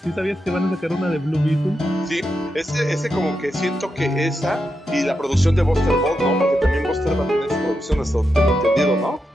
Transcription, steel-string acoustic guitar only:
X:1
M:3/4
L:1/8
Q:1/4=138
K:F#m
V:1 name="Steel-string acoustic guitar"
F,,2 [F,A,CF] z [F,A,CF] z | D,2 [F,A,DE] z [F,A,DE] z | D,2 [F,B,DF] z [F,B,DF] z | C,2 [^E,G,C^E] z [E,G,CE] z |
z2 [F,A,CF] z [F,A,CF] z | z2 [F,A,DE] z [F,A,DE] z | z2 [F,B,DF] z [F,B,DF] z |]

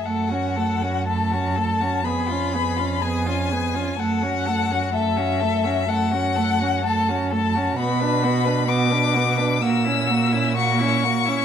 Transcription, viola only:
X:1
M:4/4
L:1/16
Q:1/4=63
K:F#m
V:1 name="Viola"
A, C A, C A, C A, C B, C B, C B, C B, C | A, C A, C A, C A, C A, C A, C A, C A, C | B, D B, D B, D B, D ^A, C A, C A, C A, C |]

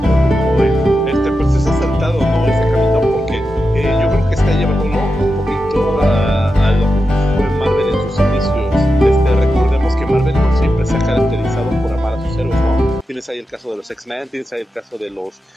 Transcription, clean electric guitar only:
X:1
M:4/4
L:1/8
Q:"Swing 16ths" 1/4=111
K:G
V:1 name="Clean electric guitar"
E, D C D G C G E, | E, C E, C E E, E C | B, D B, D G B, G D | B, D B, D G B, G D |
E, D C D G C G E, | E, C E, C E E, E C |]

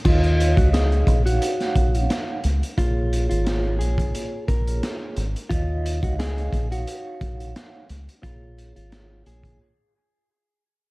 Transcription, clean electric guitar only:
X:1
M:4/4
L:1/16
Q:"Swing 16ths" 1/4=88
K:Ebm
V:1 name="Clean electric guitar"
F3 G A3 G4- G z4 | F3 F3 A4 B3 z3 | F3 G A3 G4- G z4 | F3 F3 A2 z8 |]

